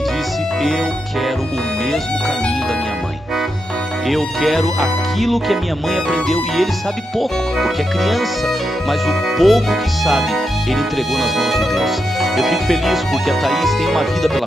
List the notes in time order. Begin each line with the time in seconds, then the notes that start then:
Already playing: B1
0.08 B3 D#4 F#4 B4 D#5, darbuka tek
0.18 darbuka tek
0.22 F#5
0.27 F#2 E5, darbuka dum
0.50 B3 D#4 F#4 B4, darbuka tek
0.61 F#5, darbuka tek
0.70 B3 D#4 F#4 B4, darbuka tek
0.91 G#1, darbuka dum
1.13 B3 D#4 G#4 B4, darbuka tek
1.26 E5, darbuka tek
1.35 D#2 D#5, darbuka dum
1.56 B3 D#4 G#4 B4, darbuka tek
1.68 darbuka tek
1.77 B3 D#4 G#4 B4, darbuka tek
1.97 G#1 F#5, darbuka dum
2.09 darbuka tek
2.21 B3 D#4 G#4 B4, darbuka tek
2.41 D#2 G#5, darbuka dum
2.52 darbuka tek
2.62 B3 D#4 G#4 B4, darbuka tek
2.73 darbuka tek
2.82 B3 D#4 G#4 B4, darbuka tek
2.93 darbuka tek
3.03 B1, darbuka dum
3.27 B3 D#4 F#4 B4
3.43 G#5
3.48 F#2 F#5, darbuka dum
3.70 B3 D#4 F#4 B4, darbuka tek
3.81 darbuka tek
3.90 B3 D#4 F#4 B4, darbuka tek
4.11 B1 A#5, darbuka dum
4.34 B3 D#4 F#4 B4, darbuka tek
4.46 darbuka tek
4.54 F#2 B5, darbuka dum
4.76 B3 D#4 F#4 B4, darbuka tek
4.96 B3 D#4 F#4 B4, darbuka tek
5.17 G#1, darbuka dum
5.40 B3 D#4 G#4 B4, darbuka tek
5.52 darbuka tek
5.61 D#2, darbuka dum
5.84 B3 D#4 G#4 B4 D#6
5.95 darbuka tek
6.03 B3 D#4 G#4 B4 C#6, darbuka tek
6.23 B1 B5, darbuka dum
6.48 B3 D#4 F#4 B4 A#5, darbuka tek
6.59 darbuka tek
6.68 F#2 G#5, darbuka dum
6.91 F#5
7.29 B1 F#4 C#5
7.51 F#3 B3 D#4 F#4 B4 D#5
7.55 B4
7.71 B4 E5
7.75 F#2 F#5
7.79 D#5
7.86 C#5 E5
7.95 F#3 B3 D#4 F#4 B4
8.12 F#3 D#5 F#5
8.17 B3 D#4 F#4 B4
8.34 B1 B4 D#5
8.54 A#4
8.59 F#3 B3 D#4 F#4 B4 C#5
8.75 B4 D#5
8.80 F#2
9.02 F#3 B3 D#4 F#4 B4
9.21 F#3 B3 D#4 F#4 B4
9.37 G#1 B4 E5
9.61 D#5 F#5
9.66 G#3 B3 D#4 G#4 B4
9.79 D#5
9.85 D#2 G#5
10.08 G#3 B3 D#4 G#4 B4
10.25 G#3 B3 D#4 G#4 F#5 A#5
10.30 B4
10.44 D#5 G#5
10.48 G#1
10.68 G#3 B3 D#4 D#5 F#5
10.73 G#4 B4
10.88 D#2 D#5 G#5
11.13 G#3 B3 D#4 G#4 B4
11.33 G#3 B3 D#4 G#4 B4
11.51 B1 B4 D#5, darbuka dum
11.61 B4 C#5 E5
11.66 D#5, darbuka tek
11.73 C#5 E5, darbuka tek
11.77 F#3 B3 D#4 F#4 B4
11.93 D#5 F#5
11.98 F#2, darbuka dum
12.20 F#3 B3 D#4 F#4 B4, darbuka tek
12.36 F#3 B3 E5 G#5, darbuka tek
12.40 D#4 F#4 B4
12.56 D#5 F#5
12.60 B1, darbuka dum
12.73 darbuka tek
12.81 F#3 B3 D#4 F#4 E5 G#5, darbuka tek
12.85 B4
13.01 F#2 F#5 A#5, darbuka dum
13.12 E5 G#5
13.16 F#5 A#5
13.25 F#3 B3 D#4 F#4 B4, darbuka tek
13.44 F#3 G#5 B5, darbuka tek
13.48 B3 D#4 F#4 B4
13.62 G#4 B4, darbuka dum
13.66 G#1
13.76 darbuka tek
13.86 G#3 A#4 C#5, darbuka tek
13.91 B3 D#4 G#4 B4
14.07 D#2 B4 D#5, darbuka dum
14.29 G#3 G#4 C#5, darbuka tek
14.33 B3 D#4 G#4 B4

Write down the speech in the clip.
disse: Eu quero o mesmo caminho da minha mãe. Eu quero aquilo que a minha mãe aprendeu. E ele sabe pouco, porque é criança, mas o pouco que sabe, ele entregou nas mãos de Deus. Eu fico feliz porque a Thaís tem uma vida pela